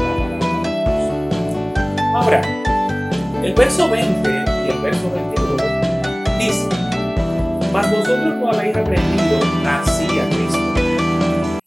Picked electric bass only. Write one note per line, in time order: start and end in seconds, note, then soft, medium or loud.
0.00 0.69 E2 medium
0.86 1.04 D2 medium
1.09 1.27 D2 medium
1.32 1.68 A1 medium
1.76 2.50 G1 medium
2.89 3.07 G1 medium
3.12 3.49 C#2 medium
3.57 4.30 D2 medium
4.69 4.87 D2 medium
4.92 5.28 A1 medium
5.37 6.10 C2 medium
6.27 6.45 B1 medium
6.49 6.67 B1 medium
6.71 7.08 B1 medium
7.17 7.90 E2 medium
8.96 9.15 E2 medium
9.20 9.74 E2 medium
9.87 10.23 E2 medium
10.33 10.69 E2 loud
10.76 10.94 E2 medium
10.99 11.54 E2 medium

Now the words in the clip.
la palabra de Dios. Ahora, el verso 20 y el verso 21 dice, mas vosotros no habéis aprendido así a Cristo